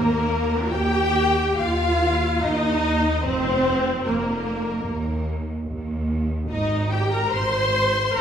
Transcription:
Already playing: D#2 A#3 A#4
0.70 D#2 G4 G5
1.57 D#2 F4 F5
2.41 D#2 D#4 D#5
3.23 F1 F2 C4 C5
4.04 F1 F2 A#3 A#4
4.87 D#2
5.69 D#2
6.50 G#1 G#2 D#4 D#5
6.91 G4 G5
7.11 A#4 A#5
7.33 G#1 G#2 C5 C6
8.15 G#1 G#2 A#4 A#5

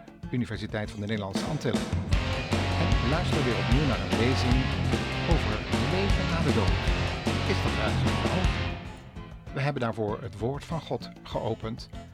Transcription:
1.35 snare
1.74 snare
1.93 mid tom
2.12 F1 F2 C3 F3 C4 G4, kick, crash
2.33 muted picked electric bass stroke, muted distorted electric guitar stroke, crash
2.51 F#1 F#2 C#3 F#3 C#4 G#4, snare, crash
2.55 F#3
2.71 crash
2.91 C#2 C#3 F3 G#3 C4 C#4 G4, kick, crash
3.12 F1 F2 C3, crash
3.31 C2 C3 G3 C4 G4 C5, snare, crash
3.51 crash
3.71 F1 F2 C3 F3 C4 G4, kick, crash
3.92 muted picked electric bass stroke, muted distorted electric guitar stroke, crash
4.12 F#1 F#2 C#3 F#3 C#4 G#4, snare, crash
4.32 crash
4.43 snare
4.51 C#2 C#3 F3 G#3 C4 C#4, kick, crash
4.55 G4
4.71 F1 F2 C3, crash
4.83 snare
4.90 C2 C3 G3 C4 C5, snare, crash
5.12 crash
5.30 F1 F2 C3 F3 C4, kick, crash
5.35 F3
5.51 muted distorted electric guitar stroke, muted picked electric bass stroke, crash
5.67 F#2
5.71 F#1 F#2 C#3 F#3 C#4 G#4, snare, crash
5.91 crash
6.09 C#2 C#3 F3 G#3 C4 C#4 G4, kick, crash
6.29 F1 F2 C3, crash
6.40 snare
6.48 F#1 F#2 C#3 F#3, snare, crash
6.67 F1 F2 C3 F3, kick, crash
6.87 F1 F2 C3 F3, kick, crash
7.07 muted picked electric bass stroke, muted distorted electric guitar stroke, crash
7.26 F#1 F#2 C#3, snare, crash
7.30 F#3 C#4 G#4
7.46 crash
7.64 C#2 C#3 F3 G#3 C4 G4, snare
7.69 C#4
7.84 F1 F2, snare
7.89 C3
8.05 F#1 F#2 C#3 F#3, snare
8.23 F1 F2 C3 F3, snare
8.42 F1 F2 C3 F3 G#3 C4 F4 G4, kick, crash

